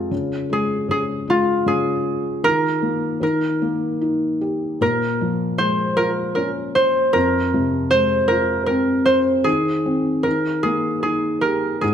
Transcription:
0.00 0.14 C3 soft
0.00 0.14 G#3 medium
0.00 0.13 C4 soft
0.00 1.29 F4 medium
0.00 0.52 G#4 medium
0.00 0.71 A#4 medium
0.00 0.18 C5 medium
0.11 0.87 C#3 medium
0.50 1.26 G#3 medium
0.50 0.91 G#4 medium
0.89 1.65 C#3 soft
0.89 1.01 G#4 medium
1.28 2.40 G#3 medium
1.28 3.82 F4 medium
1.66 2.42 C#3 medium
1.66 3.95 G#4 medium
2.44 3.19 D#3 medium
2.44 3.22 A#4 loud
2.82 3.20 A#3 soft
3.21 4.77 D#3 medium
3.21 4.81 A#4 medium
3.62 4.78 A#3 soft
4.01 4.79 D#4 soft
4.41 4.80 G4 soft
4.81 7.12 A#2 medium
4.81 5.96 A#4 medium
5.21 6.73 F3 medium
5.58 7.11 G#3 soft
5.58 6.75 C5 medium
5.97 7.12 F4 soft
5.97 6.08 A#4 medium
6.35 7.13 C#4 soft
6.35 6.46 A#4 medium
6.75 7.90 C5 medium
7.13 9.42 F2 medium
7.13 8.27 A#4 loud
7.54 9.04 C3 medium
7.91 9.43 G#3 soft
7.91 9.05 C5 medium
8.28 9.43 F4 soft
8.28 8.66 A#4 medium
8.66 9.44 C4 soft
8.66 10.23 A#4 medium
9.05 9.16 C5 medium
9.44 10.23 D#3 medium
9.44 10.63 G#4 medium
9.86 10.24 C4 soft
10.23 11.79 D#3 medium
10.23 11.41 A#4 medium
10.63 11.79 A#3 soft
10.63 11.02 G#4 medium
11.03 11.80 D#4 soft
11.03 11.81 G#4 medium
11.41 11.81 G4 soft
11.41 11.94 A#4 medium
11.81 11.94 G#2 medium
11.81 11.94 G#4 medium

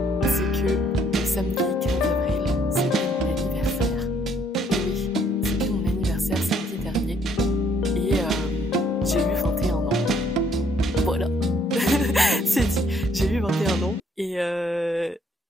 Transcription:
0.00 0.16 A#1 medium
0.00 0.18 F3 medium
0.00 0.18 D#4 medium
0.00 0.18 G4 medium
0.00 0.19 A4 medium
0.00 0.19 D5 medium
0.21 0.83 C2 loud
0.21 1.52 D#3 soft
0.21 0.43 G3 medium
0.21 0.68 A#3 soft
0.21 0.41 C4 medium
0.21 1.53 D4 medium
0.21 0.41 G4 loud
0.21 kick loud
0.21 crash loud
0.66 1.53 A#3 medium
0.66 1.59 A#4 loud
0.66 muted nylon-string guitar stroke soft
0.66 closed hi-hat medium
0.95 1.07 D#4 medium
0.95 kick loud
0.95 closed hi-hat soft
1.13 1.50 A#1 medium
1.13 snare loud
1.13 closed hi-hat medium
1.57 1.99 C4 medium
1.57 1.75 F4 medium
1.57 2.03 C5 loud
1.57 closed hi-hat medium
1.86 2.22 C2 medium
1.86 kick medium
1.86 snare soft
1.86 closed hi-hat soft
2.01 2.47 D4 medium
2.01 2.20 D#4 medium
2.01 2.86 D5 loud
2.01 closed hi-hat medium
2.29 kick medium
2.46 2.69 C2 loud
2.46 2.87 D#3 soft
2.46 2.87 A#3 soft
2.46 2.88 D4 medium
2.46 muted nylon-string guitar stroke soft
2.46 kick medium
2.46 closed hi-hat medium
2.75 2.88 C3 loud
2.75 2.86 F4 medium
2.75 snare soft
2.75 closed hi-hat soft
2.91 3.77 C4 medium
2.91 3.83 C5 loud
2.91 snare loud
2.91 closed hi-hat medium
3.20 3.33 C2 medium
3.20 3.30 D#4 medium
3.37 3.73 G1 medium
3.37 muted nylon-string guitar stroke medium
3.37 closed hi-hat medium
3.63 3.75 C4 medium
3.63 kick medium
3.63 snare soft
3.63 closed hi-hat soft
3.80 4.41 F1 loud
3.80 3.98 A#3 medium
3.80 4.67 A#3 medium
3.80 4.66 A#4 medium
3.80 kick loud
3.80 closed hi-hat medium
4.26 muted nylon-string guitar stroke soft
4.26 closed hi-hat medium
4.54 4.64 C4 medium
4.54 snare soft
4.54 closed hi-hat soft
4.70 5.07 F1 medium
4.70 5.13 G3 medium
4.70 6.89 G4 medium
4.70 snare loud
4.70 closed hi-hat medium
5.15 7.34 G3 medium
5.15 7.35 A#3 medium
5.15 7.35 D#4 medium
5.15 5.32 D#4 medium
5.15 closed hi-hat medium
5.43 5.80 G1 medium
5.43 kick medium
5.43 snare soft
5.43 closed hi-hat soft
5.60 5.77 C4 medium
5.60 closed hi-hat medium
5.87 kick loud
6.03 6.27 G1 loud
6.03 muted nylon-string guitar stroke soft
6.03 kick loud
6.03 closed hi-hat medium
6.32 6.46 F2 medium
6.32 6.42 D#4 medium
6.32 snare soft
6.49 snare loud
6.49 closed hi-hat medium
6.78 6.91 F1 medium
6.94 7.31 A1 medium
6.94 7.11 A#3 medium
6.94 closed hi-hat medium
7.22 snare soft
7.22 closed hi-hat soft
7.38 7.99 A#1 loud
7.38 7.81 G3 medium
7.38 7.56 A#3 medium
7.38 8.73 C4 medium
7.38 8.74 D4 medium
7.38 7.84 G4 medium
7.38 kick loud
7.38 closed hi-hat loud
7.83 8.70 A#3 medium
7.83 8.69 A#4 medium
7.83 muted nylon-string guitar stroke soft
7.83 closed hi-hat medium
8.11 8.22 D4 medium
8.11 kick loud
8.11 snare soft
8.11 closed hi-hat soft
8.29 8.66 A1 loud
8.29 snare loud
8.29 closed hi-hat medium
8.72 9.14 G3 medium
8.72 9.11 C4 medium
8.72 9.14 D4 medium
8.72 8.91 F4 medium
8.72 9.13 C5 medium
8.72 closed hi-hat medium
9.02 9.39 A#1 medium
9.02 kick medium
9.11 9.17 D#5 medium
9.16 9.35 D4 medium
9.16 10.04 D4 medium
9.16 10.09 D5 loud
9.16 closed hi-hat medium
9.45 kick loud
9.62 9.85 A#1 medium
9.62 muted nylon-string guitar stroke soft
9.62 kick medium
9.62 closed hi-hat medium
9.91 10.05 A#2 medium
9.91 10.01 F4 medium
9.91 snare soft
9.91 closed hi-hat soft
10.05 10.31 E1 medium
10.05 10.93 F#3 medium
10.05 10.93 G#3 medium
10.05 10.93 B3 medium
10.05 10.93 C#4 medium
10.05 10.98 B4 medium
10.05 snare loud
10.05 closed hi-hat medium
10.36 10.50 F#1 medium
10.36 10.46 E4 medium
10.52 10.90 C#2 medium
10.52 muted nylon-string guitar stroke soft
10.52 closed hi-hat medium
10.79 10.90 D#4 medium
10.79 kick medium
10.79 snare soft
10.95 11.57 D#2 loud
10.95 11.83 A#3 medium
10.95 11.14 D#4 medium
10.95 11.81 A#4 loud
10.95 kick loud
10.95 closed hi-hat medium
11.41 12.05 F3 medium
11.41 11.86 G3 medium
11.41 12.05 C4 medium
11.41 muted nylon-string guitar stroke soft
11.41 closed hi-hat medium
11.70 11.80 C4 medium
11.70 snare soft
11.70 closed hi-hat soft
11.83 12.23 D2 medium
11.83 13.64 G3 medium
11.83 14.00 G4 medium
11.83 snare loud
11.83 closed hi-hat medium
12.31 12.48 D#4 medium
12.31 open hi-hat soft
12.59 12.96 D#2 medium
12.59 kick medium
12.59 snare soft
12.59 closed hi-hat soft
12.76 12.93 C4 medium
12.76 closed hi-hat medium
13.03 kick medium
13.20 13.44 D#2 medium
13.20 muted nylon-string guitar stroke soft
13.20 kick loud
13.20 closed hi-hat medium
13.49 13.62 D#3 loud
13.49 13.59 D#4 medium
13.49 snare soft
13.65 13.88 D#2 medium
13.65 14.00 F3 soft
13.65 14.00 G3 soft
13.65 14.00 C4 soft
13.65 snare loud
13.65 closed hi-hat medium

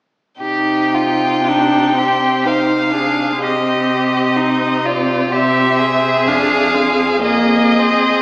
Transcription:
0.40 3.38 C3 soft
0.40 1.42 D#4 soft
0.40 0.96 G4 soft
0.40 2.49 G5 soft
0.95 1.50 F4 soft
1.45 1.95 D4 soft
1.45 2.00 D#4 soft
1.96 2.46 C4 soft
1.96 2.48 G4 soft
2.44 2.93 D#4 soft
2.44 2.93 C5 soft
2.44 3.43 F5 medium
2.92 3.39 D4 soft
2.92 3.44 G#4 soft
3.39 5.28 C3 soft
3.39 5.27 C4 soft
3.39 4.38 G4 soft
3.44 4.88 D#5 medium
4.37 4.87 D#4 soft
4.85 5.33 F4 soft
4.85 5.36 D5 medium
5.31 6.27 C3 soft
5.31 6.29 C4 soft
5.31 5.80 G4 soft
5.31 6.29 E5 medium
5.79 7.23 G#4 medium
6.25 8.21 F2 medium
6.25 6.76 D4 soft
6.25 7.23 F5 medium
6.74 7.22 C4 soft
7.22 7.80 A#3 soft
7.22 8.21 G#4 medium
7.22 8.21 D#5 medium
7.79 8.21 C4 soft

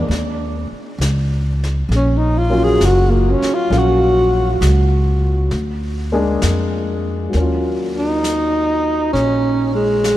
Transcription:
0.00 0.11 G#3 medium
0.00 0.11 A#3 soft
0.00 0.10 D4 medium
0.00 0.11 G#4 medium
0.08 0.66 D#2 medium
0.08 brush sweep soft
0.08 snare soft
0.71 muted upright bass stroke soft
0.98 1.86 C#2 medium
0.98 snare medium
0.98 hi-hat pedal medium
1.64 snare soft
1.89 2.76 A#1 medium
1.89 brush sweep soft
1.89 snare soft
1.95 2.19 C#4 medium
2.17 2.40 D#4 medium
2.38 2.65 F4 medium
2.50 2.76 F#3 medium
2.50 2.76 A#3 medium
2.50 2.76 C#4 medium
2.50 2.77 F4 medium
2.64 2.87 G#4 medium
2.80 3.37 F#1 medium
2.80 snare medium
2.80 hi-hat pedal soft
2.85 3.12 F#4 medium
3.10 3.32 A#3 medium
3.31 3.55 C#4 medium
3.42 muted upright bass stroke soft
3.42 snare soft
3.54 3.80 F4 medium
3.70 4.57 A#1 medium
3.70 4.25 F#3 medium
3.70 4.25 A#3 soft
3.70 4.26 C#4 soft
3.70 4.26 F5 medium
3.70 brush sweep medium
3.70 snare soft
3.78 4.64 F#4 medium
4.61 5.48 C#2 medium
4.61 snare medium
4.61 hi-hat pedal medium
5.51 6.39 D2 medium
5.51 brush sweep soft
5.51 snare soft
6.12 6.38 G#3 medium
6.12 6.38 A#3 medium
6.12 6.39 D4 medium
6.12 6.39 G#4 medium
6.42 7.30 F2 medium
6.42 snare medium
6.42 hi-hat pedal medium
7.30 10.17 F#3 soft
7.30 10.17 A#3 soft
7.30 brush sweep soft
7.30 snare soft
7.34 9.10 D#2 medium
7.34 10.17 C#4 soft
7.40 10.17 F4 soft
7.98 9.11 D#4 medium
8.24 snare soft
8.24 hi-hat pedal medium
9.13 10.17 A#1 medium
9.13 9.71 C#4 medium
9.13 brush sweep soft
9.13 snare soft
9.75 10.17 G#3 medium
10.04 snare soft
10.04 hi-hat pedal medium

